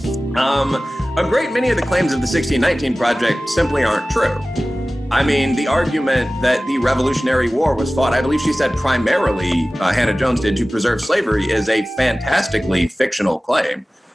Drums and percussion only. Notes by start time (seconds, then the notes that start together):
0.03 kick, closed hi-hat, muted conga
0.21 muted conga, high conga
0.37 closed hi-hat, high conga
0.69 snare, closed hi-hat, muted conga
0.86 muted conga
1.00 kick, closed hi-hat, high conga, low conga
1.34 closed hi-hat, muted conga
1.51 muted conga
1.66 closed hi-hat, high conga
1.84 closed hi-hat
1.96 closed hi-hat, high conga
2.01 snare
2.14 high conga
2.30 closed hi-hat, low conga
2.50 kick
2.63 closed hi-hat
2.79 muted conga, high conga
2.95 closed hi-hat, high conga
3.13 closed hi-hat
3.27 snare, closed hi-hat, muted conga
3.44 muted conga
3.58 kick, closed hi-hat, high conga, low conga
3.92 closed hi-hat
4.08 kick, muted conga
4.23 closed hi-hat, high conga
4.41 closed hi-hat
4.54 closed hi-hat, muted conga, high conga
4.58 snare
4.72 high conga
4.88 closed hi-hat, low conga
5.20 kick, closed hi-hat
5.37 muted conga, high conga
5.53 closed hi-hat, high conga
5.84 snare, closed hi-hat, muted conga
6.02 muted conga
6.15 kick, open hi-hat, high conga, low conga
6.35 closed hi-hat
6.49 closed hi-hat
6.67 muted conga
6.82 closed hi-hat, high conga
7.12 closed hi-hat, high conga
7.16 snare
7.30 high conga
7.46 closed hi-hat, low conga
7.66 kick
7.78 closed hi-hat
7.95 muted conga
8.11 closed hi-hat, high conga
8.43 snare, closed hi-hat, muted conga
8.60 muted conga
8.74 kick, open hi-hat, high conga, low conga
8.93 closed hi-hat
9.08 closed hi-hat
9.25 kick, muted conga
9.40 closed hi-hat, high conga
9.70 snare, muted conga, high conga
9.88 high conga
10.04 mid tom, low conga
10.22 floor tom
10.36 kick, closed hi-hat
10.69 closed hi-hat
11.01 cross-stick, closed hi-hat
11.31 kick, closed hi-hat
11.65 closed hi-hat
11.98 closed hi-hat
12.30 cross-stick, closed hi-hat
12.62 closed hi-hat
12.80 kick, closed hi-hat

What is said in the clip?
Um, a great many of the claims of the 1619 Project simply aren't true. I mean, the argument that the Revolutionary War was fought, I believe she said primarily, uh, Hannah-Jones did, to preserve slavery, is a fantastically fictional claim.